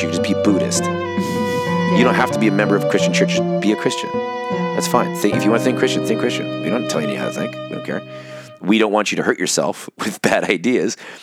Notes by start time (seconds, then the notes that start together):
Already playing: G2 D5
0.18 B3
0.47 F3
0.75 F4 C5
1.05 B4
1.35 B3
1.66 F3
1.99 F4
2.30 D3 D5
2.65 B3
2.99 F3
3.37 F4
3.72 B4
4.14 B3
4.51 F3
4.93 F4
5.30 C3 G3 D#4 G4 C5 D#5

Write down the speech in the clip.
You can just be a Buddhist. You don't have to be a member of a Christian church, just be a Christian. Yeah. That's fine. Think, if you want to think Christian, think Christian. We don't tell you how to think. We don't care. We don't want you to hurt yourself with bad ideas.